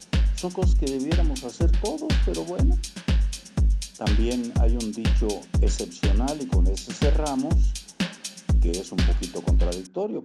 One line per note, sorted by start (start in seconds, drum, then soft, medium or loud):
0.01 shaker soft
0.13 kick loud
0.13 snare loud
0.13 shaker soft
0.26 shaker soft
0.38 open hi-hat loud
0.38 shaker medium
0.50 shaker soft
0.62 kick loud
0.62 shaker soft
0.75 shaker soft
0.87 open hi-hat loud
0.87 shaker medium
1.00 shaker soft
1.11 kick loud
1.11 snare loud
1.11 shaker soft
1.24 shaker soft
1.36 open hi-hat loud
1.36 shaker medium
1.49 shaker soft
1.61 kick loud
1.61 shaker soft
1.73 snare soft
1.73 shaker soft
1.85 open hi-hat loud
1.85 shaker medium
1.98 shaker soft
2.10 kick loud
2.10 snare loud
2.10 shaker soft
2.22 shaker soft
2.34 open hi-hat loud
2.34 shaker medium
2.47 shaker soft
2.59 kick loud
2.59 shaker soft
2.72 shaker soft
2.84 open hi-hat loud
2.84 shaker medium
2.96 snare soft
2.96 shaker soft
3.08 kick loud
3.08 snare loud
3.08 shaker soft
3.21 shaker soft
3.33 open hi-hat loud
3.33 shaker medium
3.45 shaker soft
3.57 kick loud
3.57 shaker soft
3.70 shaker soft
3.82 open hi-hat loud
3.82 shaker medium
3.95 shaker soft
4.07 kick loud
4.07 snare loud
4.07 shaker soft
4.19 shaker soft
4.31 open hi-hat loud
4.31 shaker medium
4.44 shaker soft
4.56 kick loud
4.56 shaker soft
4.68 shaker soft
4.80 open hi-hat loud
4.80 shaker medium
4.93 shaker soft
5.05 kick loud
5.05 snare loud
5.05 shaker soft
5.18 shaker soft
5.30 open hi-hat loud
5.30 shaker medium
5.42 shaker soft
5.54 kick loud
5.54 shaker soft
5.67 snare soft
5.67 shaker soft
5.79 open hi-hat loud
5.79 shaker medium
5.91 shaker soft
6.03 kick loud
6.03 snare loud
6.03 shaker soft
6.16 shaker soft
6.28 open hi-hat loud
6.28 shaker medium
6.41 shaker soft
6.53 kick loud
6.53 shaker soft
6.65 shaker soft
6.77 open hi-hat loud
6.77 shaker medium
6.90 snare soft
6.90 shaker soft
7.02 kick loud
7.02 snare loud
7.02 shaker soft
7.14 shaker soft
7.26 open hi-hat loud
7.26 shaker medium
7.39 shaker soft
7.51 kick loud
7.51 shaker soft
7.64 shaker soft
7.76 open hi-hat loud
7.76 shaker medium
7.88 shaker soft
8.00 snare loud
8.00 shaker soft
8.13 shaker soft
8.25 open hi-hat loud
8.25 shaker medium
8.37 shaker soft
8.49 kick loud
8.49 shaker soft
8.62 shaker soft
8.74 open hi-hat loud
8.74 shaker medium
8.86 shaker soft
8.98 kick loud
8.98 snare loud
8.98 shaker soft
9.11 shaker soft
9.23 open hi-hat loud
9.23 shaker medium
9.36 shaker soft
9.48 kick loud
9.48 shaker soft
9.60 snare soft
9.60 shaker soft
9.72 open hi-hat loud
9.72 shaker medium